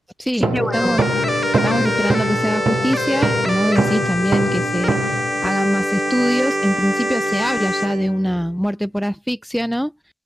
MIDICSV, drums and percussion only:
0, 0, Header, 1, 2, 480
1, 0, Start_track
1, 0, Key_signature, -2, "minor"
1, 0, Tempo, 557103
1, 369, Time_signature, 2, 2, 24, 8
1, 4206, Tempo, 544959
1, 8129, End_track
2, 0, Start_track
2, 0, Title_t, "Frame drum"
2, 369, Note_on_c, 9, 64, 73
2, 455, Note_off_c, 9, 64, 0
2, 850, Note_on_c, 9, 64, 79
2, 937, Note_off_c, 9, 64, 0
2, 1330, Note_on_c, 9, 64, 81
2, 1416, Note_off_c, 9, 64, 0
2, 1809, Note_on_c, 9, 64, 71
2, 1895, Note_off_c, 9, 64, 0
2, 2290, Note_on_c, 9, 64, 68
2, 2377, Note_off_c, 9, 64, 0
2, 2779, Note_on_c, 9, 64, 69
2, 2866, Note_off_c, 9, 64, 0
2, 3256, Note_on_c, 9, 64, 73
2, 3342, Note_off_c, 9, 64, 0
2, 3499, Note_on_c, 9, 64, 20
2, 3585, Note_off_c, 9, 64, 0
2, 3723, Note_on_c, 9, 64, 77
2, 3810, Note_off_c, 9, 64, 0
2, 4207, Note_on_c, 9, 64, 74
2, 4295, Note_off_c, 9, 64, 0
2, 8129, End_track
0, 0, End_of_file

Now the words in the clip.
Sí, estamos, estamos esperando que se haga justicia, como vos decís también que se hagan más estudios. En principio se habla ya de una muerte por asfixia, ¿no?